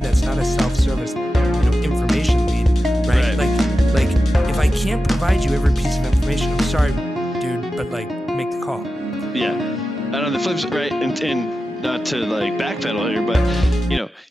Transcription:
Already playing: 808-style bass F1, ambient pad F3 C4 G#4, nylon-string guitar D#4, synth pluck F5
0.04 closed hi-hat
0.13 808-style bass F1, nylon-string guitar C#4, kick, closed hi-hat
0.22 nylon-string guitar D#4, closed hi-hat
0.32 closed hi-hat
0.41 nylon-string guitar F4, open hi-hat
0.60 nylon-string guitar D#4, snare, clap, hi-hat pedal
0.69 closed hi-hat
0.79 808-style bass F1, nylon-string guitar C#4, kick, closed hi-hat
0.88 closed hi-hat
0.98 nylon-string guitar D#4
1.16 nylon-string guitar F4
1.35 808-style bass A#1, analog polysynth C#2 A#2 F3, ambient pad G#3 A#3 C#4, nylon-string guitar F4, synth pluck C#5, kick, closed hi-hat
1.44 closed hi-hat
1.54 closed hi-hat
1.63 808-style bass A#1, nylon-string guitar F#4, kick, closed hi-hat
1.72 nylon-string guitar G#4, closed hi-hat
1.82 closed hi-hat
1.91 nylon-string guitar F4
2.10 nylon-string guitar D#4, snare, clap
2.19 closed hi-hat
2.28 808-style bass A#1, nylon-string guitar F4, synth pluck F5, kick, closed hi-hat
2.38 closed hi-hat
2.47 808-style bass A#1, closed hi-hat
2.56 closed hi-hat
2.66 808-style bass A#1, kick, closed hi-hat
2.75 closed hi-hat
2.85 nylon-string guitar D#4, synth pluck D#5, closed hi-hat
2.94 closed hi-hat
3.04 closed hi-hat
3.13 808-style bass A#1, nylon-string guitar C#4, kick, closed hi-hat
3.22 nylon-string guitar D#4, closed hi-hat
3.32 closed hi-hat
3.41 nylon-string guitar F4, open hi-hat
3.60 nylon-string guitar D#4, snare, clap, hi-hat pedal
3.69 closed hi-hat
3.78 808-style bass A#1, nylon-string guitar C#4, synth pluck C#5, kick, closed hi-hat
3.88 closed hi-hat
3.97 808-style bass F2, nylon-string guitar D#4, kick, snare, clap
4.06 closed hi-hat
4.16 808-style bass A#1, kick, closed hi-hat
4.25 closed hi-hat
4.35 808-style bass F1, analog polysynth C2 G#2 F3, ambient pad F3 C4 G#4, nylon-string guitar F4, synth pluck C5, kick, closed hi-hat
4.44 closed hi-hat
4.54 closed hi-hat
4.63 808-style bass F1, nylon-string guitar F#4, kick, closed hi-hat
4.72 nylon-string guitar G#4, closed hi-hat
4.82 closed hi-hat
4.91 nylon-string guitar F4
5.10 nylon-string guitar D#4, snare, clap
5.19 closed hi-hat
5.28 808-style bass F1, nylon-string guitar F4, synth pluck D#5, kick, closed hi-hat
5.38 closed hi-hat
5.47 808-style bass F1, closed hi-hat
5.56 closed hi-hat
5.66 808-style bass F1, kick, closed hi-hat
5.75 closed hi-hat
5.85 nylon-string guitar D#4, synth pluck F5, closed hi-hat
5.94 closed hi-hat
6.04 closed hi-hat
6.13 808-style bass F1, nylon-string guitar C#4, kick, closed hi-hat
6.22 nylon-string guitar D#4, closed hi-hat
6.32 closed hi-hat
6.41 nylon-string guitar F4, open hi-hat
6.60 nylon-string guitar D#4, snare, clap, hi-hat pedal
6.69 closed hi-hat
6.79 808-style bass F1, nylon-string guitar C#4, kick, closed hi-hat
6.88 closed hi-hat
6.97 nylon-string guitar D#4
7.16 nylon-string guitar F4
7.35 ambient pad G#3 A#3 C#4, nylon-string guitar F4
7.63 nylon-string guitar F#4
7.72 nylon-string guitar G#4
7.91 nylon-string guitar F4
8.10 nylon-string guitar D#4
8.28 nylon-string guitar F4
8.85 nylon-string guitar D#4
9.13 nylon-string guitar C#4
9.22 nylon-string guitar D#4
9.41 nylon-string guitar F4
9.60 nylon-string guitar D#4
9.78 nylon-string guitar C#4
9.97 nylon-string guitar D#4
10.35 ambient pad F3 C4 G#4, nylon-string guitar F4
10.63 nylon-string guitar F#4
10.72 nylon-string guitar G#4
10.91 nylon-string guitar F4
11.10 nylon-string guitar D#4
11.29 nylon-string guitar F4
11.85 nylon-string guitar D#4
12.13 nylon-string guitar C#4
12.22 nylon-string guitar D#4
12.41 nylon-string guitar F4
12.60 nylon-string guitar D#4
12.79 nylon-string guitar C#4
12.98 nylon-string guitar D#4
13.16 nylon-string guitar F4
13.35 808-style bass A#1, analog polysynth C#2 A#2 F3, ambient pad G#3 A#3 C#4, nylon-string guitar F4, synth pluck C#5, kick, closed hi-hat
13.44 closed hi-hat
13.54 closed hi-hat
13.63 808-style bass A#1, nylon-string guitar F#4, kick, closed hi-hat
13.72 nylon-string guitar G#4, closed hi-hat
13.82 closed hi-hat
13.91 nylon-string guitar F4

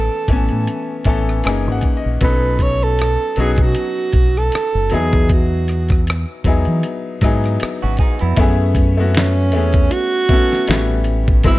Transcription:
Already playing: grand piano E3 A3 B3 C#4 G#5, tenor saxophone A4
0.28 fingered electric bass A1, grand piano E3 A3 B3 C#4, kick, closed hi-hat
0.32 grand piano G#5
0.49 fingered electric bass A2, closed hi-hat
0.67 closed hi-hat
1.04 fingered electric bass A1, grand piano E3 A3 B3 C#4 A5, kick, closed hi-hat
1.09 grand piano A4
1.29 cross-stick
1.44 fingered electric bass F#1, grand piano E3 A#3 C#4 D#4 G#4 G#5, cross-stick, closed hi-hat
1.67 fingered electric bass G#1
1.72 grand piano F#5
1.81 kick, closed hi-hat
1.97 grand piano D#5
2.06 fingered electric bass A#1
2.21 fingered electric bass B1, grand piano F#3 B3 C#4 D#4 A4, tenor saxophone B4, kick, closed hi-hat
2.59 tenor saxophone C#5, kick, closed hi-hat
2.84 tenor saxophone A4
2.99 cross-stick, closed hi-hat
3.36 fingered electric bass B1, grand piano F#3 B3 C#4 D#4 F#4, closed hi-hat
3.41 tenor saxophone G#4
3.53 tenor saxophone G#4, closed hi-hat
3.58 fingered electric bass B2, kick
3.62 tenor saxophone F#4
3.75 closed hi-hat
4.13 fingered electric bass B1, kick, closed hi-hat
4.37 tenor saxophone A4, cross-stick
4.52 cross-stick, closed hi-hat
4.75 fingered electric bass F#1
4.90 fingered electric bass E2, grand piano F#3 B3 D#4 E4, closed hi-hat
4.94 grand piano G#4, tenor saxophone G#4
5.13 kick
5.29 kick, closed hi-hat
5.33 tenor saxophone F#4
5.68 cross-stick, closed hi-hat
5.89 kick, cross-stick, closed hi-hat
6.07 cross-stick, closed hi-hat
6.44 fingered electric bass E2, grand piano F#3 B3 D#4 E4 G#4, kick, closed hi-hat
6.65 fingered electric bass E3, closed hi-hat
6.83 closed hi-hat
7.21 fingered electric bass G#2, grand piano F#3 B3 D#4 E4 G#4, kick, cross-stick, closed hi-hat
7.44 cross-stick, closed hi-hat
7.60 muted fingered electric bass stroke, cross-stick, closed hi-hat
7.82 fingered electric bass G#1, clean electric guitar C#4 F#4
7.97 clean electric guitar D#4 G#4, kick, closed hi-hat
8.19 fingered electric bass F2, clean electric guitar B3 E4, closed hi-hat
8.36 fingered electric bass F#2, grand piano A3 B3 C#4 E4, kick, closed hi-hat, shaker
8.41 grand piano G#4
8.59 shaker
8.75 kick, closed hi-hat, shaker
8.97 grand piano A3 B3 C#4 E4 F#4, shaker
9.15 tenor saxophone C#4, finger snap, snare, closed hi-hat, shaker
9.36 shaker
9.52 fingered electric bass E2, grand piano A3 B3 C#4 E4, closed hi-hat
9.56 grand piano G#4
9.73 kick, closed hi-hat, shaker
9.91 tenor saxophone F#4, closed hi-hat, shaker
10.13 shaker
10.29 grand piano A3 B3 C#4 E4, kick, closed hi-hat, shaker
10.33 grand piano A4
10.50 snare, shaker
10.68 fingered electric bass A1, grand piano G3 A3 B3 C#4 E4, finger snap, snare, closed hi-hat, shaker
10.88 shaker
11.04 closed hi-hat, shaker
11.27 kick, shaker
11.43 fingered electric bass G#1, grand piano F#3 G#3 B3 C4, tenor saxophone E4, kick, closed hi-hat, shaker
11.48 grand piano E4

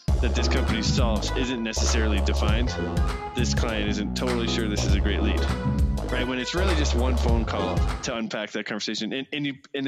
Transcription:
0.08 wobble bass C#2, kick, closed hi-hat, crash
0.38 tine electric piano B3 E4 F4 G#4
0.56 analog synth lead B4, cross-stick, closed hi-hat
0.67 slap bass B1, analog synth lead B4, clap, closed hi-hat
0.87 slap bass C#2, cross-stick
0.98 kick, shaker
1.16 wobble bass G#1, closed hi-hat
1.27 analog synth lead B4, closed hi-hat
1.58 cross-stick
1.76 wobble bass C#2, closed hi-hat
1.88 clap, closed hi-hat
2.18 shaker
2.37 closed hi-hat
2.48 kick, closed hi-hat
2.66 wobble bass F2, analog synth lead B4
2.79 tine electric piano B3 E4 F4 G#4
2.96 analog synth lead G#4, kick, cross-stick, closed hi-hat
3.08 clap, closed hi-hat
3.27 cross-stick
3.38 slap bass C#2, shaker
3.57 wobble bass G#1, kick, closed hi-hat
3.69 closed hi-hat
3.87 slap bass B1
4.17 closed hi-hat
4.28 clap, closed hi-hat
4.47 tine electric piano B3 E4 F4 G#4
4.59 shaker
4.77 wobble bass B1, closed hi-hat
4.88 wobble bass C#2, kick, closed hi-hat
5.18 tine electric piano B3 E4 F4 G#4
5.37 analog synth lead B4, cross-stick, closed hi-hat
5.49 slap bass B1, analog synth lead B4, clap, closed hi-hat
5.67 slap bass C#2, cross-stick
5.79 kick, shaker
5.97 wobble bass G#1, closed hi-hat
6.09 analog synth lead B4, closed hi-hat
6.39 analog synth lead B4, cross-stick
6.57 wobble bass C#2, closed hi-hat
6.69 clap, closed hi-hat
6.98 shaker
7.17 closed hi-hat
7.28 kick, closed hi-hat
7.47 wobble bass F2
7.58 tine electric piano B3 E4 F4 G#4, analog synth lead G#4
7.77 analog synth lead G#4, kick, cross-stick, closed hi-hat
7.89 clap, closed hi-hat
8.07 cross-stick

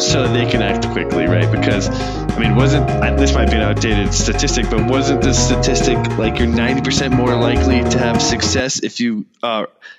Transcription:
Already playing: vibraphone D#4 F#4 D#5
0.10 upright bass A#1, grand piano C#3 C#4 D#4, vibraphone F4 A#4 C#5 F5, cowbell, high conga, low conga, low agogo, claves, maracas
0.24 grand piano A#2 A#3 A#4, cowbell, high conga, low conga, maracas
0.39 grand piano C#3 C#4 D#4, vibraphone D#4 F#4 A#4 D#5, high conga, low agogo
0.53 upright bass A#1, vibraphone F4 A#4 C#5 F5, cowbell, high conga, low timbale, low agogo, claves, maracas
0.68 grand piano A#2 A#3 A#4, cowbell, low agogo, maracas
0.83 grand piano A#2 A#3 A#4, cowbell, high conga, low agogo, maracas
0.97 vibraphone C#4 G#4 A#4 C#5, high conga
1.12 grand piano C#3 C#4 F4, vibraphone D#4 D#5, cowbell, high conga, low agogo, claves, maracas
1.26 upright bass A1, grand piano A2 A3 A4, vibraphone E4 B4 C#5 E5, low agogo, maracas
1.41 cowbell, high conga, maracas
1.56 upright bass A1, grand piano C#3 C#4 E4, vibraphone D#4 D#5, high conga, low agogo, claves
1.71 upright bass G#1, vibraphone E4 B4 C#5 E5, cowbell, high conga, maracas
1.85 grand piano C3 C4 C5, high conga, low agogo, maracas
2.00 cowbell, high conga, low agogo, claves, maracas
2.14 grand piano D#3 D#4 G4, high conga
2.29 cowbell, high conga, low agogo, maracas
2.44 upright bass C2, grand piano D#3 D#4 G4, cowbell, high conga, low conga, low agogo, claves, maracas
2.58 grand piano C3 C4 C5, vibraphone D#4 G#4 C5 D#5, cowbell, high conga, low conga, maracas
2.72 grand piano D#3 D#4 G4, vibraphone F4 F5, high conga, low agogo, maracas
2.88 upright bass C#2, vibraphone D#4 G#4 C5 D#5, cowbell, high conga, low agogo, claves, maracas
3.03 grand piano C#3 C#4 C#5, cowbell, high conga, low agogo, maracas
3.17 grand piano C#3 C#4 C#5, cowbell, high conga, low agogo, maracas
3.32 vibraphone F4 B4 C#5 F5, high conga
3.46 grand piano F3 F4 G#4, cowbell, high conga, low agogo, claves, maracas
3.61 upright bass G#1, grand piano C#3 C#4 C#5, low agogo, maracas
3.76 cowbell, high conga, maracas
3.90 upright bass G#1, grand piano F3 F4 G#4, high conga, low agogo, claves, maracas
4.05 upright bass F#1, cowbell, high conga, maracas
4.19 grand piano C#3 C#4 C#5, high conga, low agogo, maracas
4.34 cowbell, high conga, low agogo, claves, maracas
4.49 grand piano F3 F4 F#4, high conga
4.63 cowbell, high conga, low agogo, maracas
4.77 upright bass A#1, grand piano F3 F4 F#4, cowbell, high conga, low conga, low agogo, claves, maracas
4.93 grand piano C#3 C#4 C#5, vibraphone F4 A#4 C#5 F5, cowbell, high conga, maracas
5.07 grand piano F3 F4 F#4, vibraphone F#4 A#4 C#5 F#5, high conga, low agogo
5.21 upright bass F1, vibraphone D#4 D#5, cowbell, high conga, low agogo, claves, maracas
5.36 grand piano B2 B3 B4, cowbell, low agogo, maracas
5.51 grand piano B2 B3 B4, cowbell, high conga, low agogo, maracas
5.65 vibraphone F4 G#4 B4 F5, high conga
5.80 grand piano D#3 D#4 F4, cowbell, high conga, low agogo, claves, maracas
5.94 upright bass A#1, grand piano A#2 A#3 A#4, low agogo, maracas
6.10 cowbell, high conga, maracas
6.24 upright bass D2, grand piano D3 D4 F4, high conga, low agogo, claves
6.38 upright bass D#2, cowbell, high conga, maracas
6.53 grand piano A#2 A#3 A#4, high conga, low agogo, maracas
6.68 cowbell, high conga, low agogo, claves, maracas
6.83 grand piano C#3 C#4 D#4, high conga
6.97 cowbell, high conga, low agogo, maracas
7.11 upright bass A#1, grand piano C#3 C#4 D#4, cowbell, high conga, low conga, low agogo, claves, maracas
7.26 grand piano A#2 A#3 A#4, vibraphone F#4 C#5 D#5 F#5, cowbell, high conga, maracas
7.41 grand piano C#3 C#4 D#4, vibraphone G#4 G#5, high conga, low agogo, maracas
7.55 upright bass D#2, vibraphone F#4 C#5 D#5 F#5, cowbell, high conga, low agogo, claves, maracas
7.70 grand piano A#2 A#3 A#4, cowbell, high conga, low agogo, maracas
7.85 grand piano A#2 A#3 A#4, cowbell, high conga, low agogo, maracas
8.00 vibraphone A#4 F5 F#5 A#5, high conga, maracas
8.14 grand piano C#3 C#4 D#4, cowbell, high conga, high timbale, low agogo, claves, maracas
8.24 high timbale
8.29 upright bass F2, grand piano A2 A3 A4, low agogo, maracas
8.43 cowbell, high conga, high timbale, maracas

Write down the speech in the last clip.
So they can act quickly, right? Because I mean, wasn't I- this might be an outdated statistic, but wasn't this statistic like you're 90% more likely to have success if you uh,